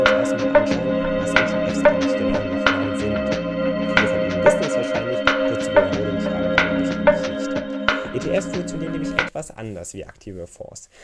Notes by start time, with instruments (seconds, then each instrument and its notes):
Already playing: ambient pad G#3 C#4 C5 D#5
0.06 finger snap, cabasa
0.38 sub bass F1, cabasa
0.55 low woodblock
0.71 sub bass A#1, kick, cabasa
1.36 finger snap, cabasa
1.69 kick, cabasa
1.85 low woodblock
2.01 cabasa
2.34 kick, cabasa
2.67 finger snap, cabasa
2.83 kick
2.99 sub bass C#2, cabasa
3.32 sub bass A#1, kick, cabasa
3.97 finger snap, cabasa
4.30 cabasa
4.46 low woodblock
4.62 cabasa
4.95 kick, cabasa
5.27 finger snap, cabasa
5.60 sub bass F1, cabasa
5.76 low woodblock
5.93 sub bass A#1, kick, cabasa
6.58 finger snap, cabasa
6.91 kick, cabasa
7.07 low woodblock
7.23 cabasa
7.56 kick, cabasa
7.88 finger snap, cabasa
8.05 kick
8.21 sub bass A#1, cabasa
8.53 sub bass A#1, kick, cabasa
9.19 finger snap, cabasa